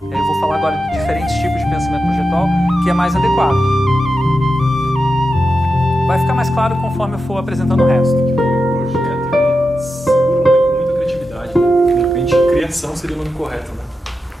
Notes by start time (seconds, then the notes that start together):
Already playing: G2 D3 G3 A#3
0.14 G3 A#5
0.51 G5
0.89 D2 F5
0.96 D#5
1.05 F5
1.20 G5
1.27 A2 F5
1.63 D3 G5
2.03 F3
2.40 D3
2.69 D#6
2.76 D6
3.14 C2 A#5
3.49 G2 D6
3.86 C3 C6
4.00 D6
4.06 C6
4.17 A#5
4.21 D#3 C6
4.40 C6
4.59 C3 D6
4.96 A#5
5.33 F2 A5
5.72 C3
6.10 A3
6.51 C4
6.93 A3 F4
7.78 C5
8.38 A#4
8.94 A#4
9.33 D5
10.07 C5
10.45 C5
11.55 F4
12.31 C5